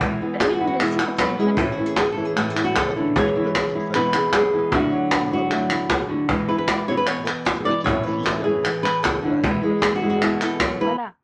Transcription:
0.01 E2 B2 E3 G#3 B3 E4, cajon bass
0.21 E3 G#3 B3 E4
0.40 G#4, muted nylon-string guitar stroke, cajon slap, clap
0.53 F#4
0.59 E3 G#3 B3 E4, cajon slap
0.67 F#4
0.79 E2 B2 E3 G#3 B3 E4 G#4, clap
0.99 E3 G#3 B3 E4 A4, clap
1.18 F#3 B4, muted nylon-string guitar stroke, cajon slap, clap
1.39 E3 G#3 B3 E4 G#4
1.57 A2 E3 A3 C#4 E4 A4, cajon bass
1.72 F#4
1.78 E3 A3 C#4 E4, cajon slap
1.86 G#4
1.96 G#4, muted nylon-string guitar stroke, cajon slap, clap
2.12 A4
2.16 E3 A3 C#4 E4, cajon slap
2.25 G#4
2.36 A2 E3 A3 C#4 E4 F#4, clap
2.50 G#4
2.56 A3 C#4 E4, cajon slap, clap
2.64 F#4
2.76 C#3 A4, muted nylon-string guitar stroke, cajon bass, cajon slap, clap
2.96 D3 A3 C#4 E4
3.16 E2 B2 E3 G#3 B3 E4 G#4 C#5, cajon bass
3.35 E3 G#3 B3 E4
3.55 G#4, muted nylon-string guitar stroke, cajon slap, clap
3.75 E3 G#3 B3 E4, cajon slap
3.94 E2 B2 E3 G#3 B3 E4 B4, clap
4.13 E3 G#3 B3 E4 G#4, cajon slap, clap
4.33 F#3 G#4, muted nylon-string guitar stroke, cajon slap, clap
4.53 E3 G#3 B3 E4
4.72 D3 F#3 A3 E4 F#4, cajon bass
4.91 F#3 A3 E4 F#4, cajon slap
5.11 E4, muted nylon-string guitar stroke, cajon slap, clap
5.31 F#3 A3 E4 F#4, cajon slap
5.51 A2 D3 F#3 A3 E4 F#4, clap
5.70 A3 E4 F#4, cajon slap, clap
5.90 C#3, muted nylon-string guitar stroke, cajon bass, cajon slap, clap
6.09 D3 A3 E4 F#4
6.29 E2 B2 E3 G#3 B3 E4, cajon bass
6.48 E3 G#3 B3 E4 B4, cajon slap
6.58 B4
6.68 E3 G#3 B3 E4 D5, cajon slap, clap
6.88 E3 G#3 B3 E4 C#5, cajon slap
6.97 B4
7.07 B2 C#5, muted nylon-string guitar stroke, clap
7.25 B4, clap
7.45 C#5, cajon slap, clap
7.65 E3 G#3 B3 E4 D5
7.84 A2 E3 A3 C#4 E4 C#5, cajon bass
8.03 E3 C#4 E4 B4, cajon slap
8.08 A3
8.23 E3 A3 A4, cajon slap, clap
8.27 C#4 E4
8.44 E3 A3 C#4 E4 G#4
8.63 E3 A4, muted nylon-string guitar stroke, clap
8.83 B4, cajon slap, clap
9.03 C#3 A4, cajon bass, cajon slap, clap
9.23 D3 A3 C#4 E4
9.43 E2 B2 E3 G#3 B3 E4, cajon bass
9.62 E3 G#3 B3 E4
9.82 G#4, muted nylon-string guitar stroke, cajon slap, clap
9.96 F#4
10.01 E3 G#3 B3 E4, cajon slap
10.10 F#4
10.21 E2 B2 E3 G#3 B3 E4 G#4, clap
10.41 E3 G#3 B3 E4 A4, cajon slap, clap
10.60 F#3, muted nylon-string guitar stroke, cajon bass, cajon slap, clap
10.80 E3 G#3 B3 E4 B4

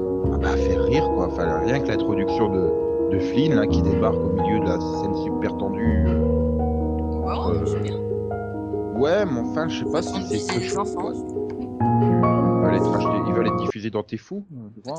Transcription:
Already playing: B1 C#4 F#4 G#4 A#4 D#5 C#6 F#6 A#6 D#7
0.05 C#4
0.24 C#2
0.43 A#4
0.60 B4
0.78 A#4
0.94 G#5
1.11 E4
1.30 A#4
1.45 G#5
1.61 E4
1.79 C#4
1.94 E4
2.11 A#4
2.28 G#5
2.47 A#4
2.64 G#4
2.80 A#4
2.99 E4
3.17 C#4
3.34 A#4
3.51 C#4
3.69 E2
3.85 A#4
4.05 B4
4.21 A#4
4.38 G#5
4.59 D#4
4.76 A#4
4.94 G#5
5.11 D#4
5.30 B3
5.47 D#4
5.64 A#4
5.84 D#2
6.04 A#4
6.22 B4
6.39 A#4
6.59 F#5
6.80 D#4
7.02 A#4
7.23 F#5
7.47 G#2
7.67 G#4
7.89 A#4
8.11 G#4
8.31 F5
8.54 D#4
8.73 G#4
8.96 F5
9.19 D#4
9.41 B3
9.63 D#4
9.86 G#4
10.07 F5
10.30 G#4
10.50 F#4
10.72 G#4
10.94 D#4
11.14 B3
11.36 G#4
11.58 B3
11.80 A#2 G#5
12.02 G#4
12.09 F3
12.23 D#5 C#6
12.37 C#4
12.44 F3
12.63 D#4 D#5
12.81 G#4
13.05 D#5 C#6
13.27 F3
13.48 C#6

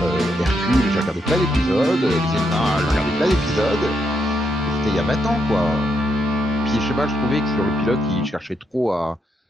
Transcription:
Already playing: F2 F3
0.13 F4 A4 D5
0.20 snare, ride
0.46 G2 G3, kick, ride
0.68 F4 A4 D5
0.73 kick, snare, ride
1.00 muted distorted electric guitar stroke, muted picked electric bass stroke, ride
1.22 F4 A4 D5
1.26 D2 D3, snare, ride
1.51 C3 C4 F4 A4 D5
1.55 kick, ride
1.77 F4 A4 C5
1.83 snare
2.06 E2 E3, snare
2.34 F4 A4 D5, snare
2.50 snare
2.61 D2 D3, snare
2.77 snare
2.88 D2 D3 A3, kick, snare
2.92 D4 F4 A4 D5
3.30 D2 D3 A3, kick, crash
3.34 D4

